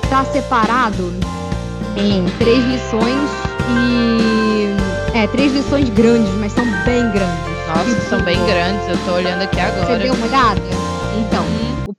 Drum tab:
CC |----------------|x---------------|----------------|----------------|
HH |o-o-o-o-o-o-----|----o---o---o---|o---o---o---o---|o---o---o---o---|
SD |----o--------o-o|----o-------o---|----o-------o---|----o-------o---|
T1 |------------o---|----------------|----------------|----------------|
T2 |--------------o-|----------------|----------------|----------------|
BD |o-------o-o-----|o------oo-------|o-o----oo-----o-|-------oo-------|

CC |----------------|
HH |o---o---o---o---|
SD |----o-------o---|
T1 |----------------|
T2 |----------------|
BD |o-o----oo-------|